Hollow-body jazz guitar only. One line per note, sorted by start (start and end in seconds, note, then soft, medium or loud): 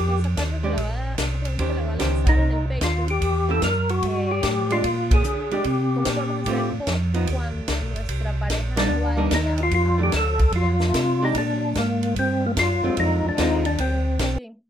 0.63 0.76 G#3 medium
0.63 0.76 D4 medium
0.63 0.76 G4 medium
1.59 1.98 D#3 soft
1.59 1.98 C#4 medium
1.59 1.98 G4 medium
1.59 1.98 C5 medium
1.99 2.24 D#3 medium
1.99 2.24 C#4 medium
1.99 2.24 G4 medium
1.99 2.24 C5 medium
3.49 3.61 E3 medium
3.49 3.60 A#3 medium
3.49 3.61 C#4 medium
3.49 3.61 G4 medium
4.71 4.82 G#3 medium
4.71 4.83 D4 medium
4.71 4.83 G4 medium
5.52 5.64 G#3 medium
5.52 5.64 D4 medium
5.52 5.64 G4 medium
6.47 6.71 D3 medium
6.47 6.71 A3 medium
6.47 6.72 C4 medium
6.47 6.72 F4 medium
7.14 7.26 F3 medium
7.14 7.26 B3 medium
7.14 7.27 D#4 medium
8.76 8.89 G3 medium
8.76 8.89 A#3 medium
8.76 8.89 D#4 medium
9.17 9.29 G3 medium
9.17 9.30 A#3 medium
9.17 9.30 D#4 medium
9.98 10.11 D#3 medium
9.98 10.11 A3 soft
9.98 10.11 D4 soft
11.22 11.34 G#3 medium
11.22 11.34 D4 medium
11.22 11.34 G4 medium
12.83 13.35 D3 medium
12.83 13.36 G#3 medium
12.83 13.35 C4 medium
12.83 13.36 F4 medium
13.37 13.62 D3 medium
13.37 13.63 G#3 medium
13.37 13.63 C4 medium
13.37 13.63 F4 medium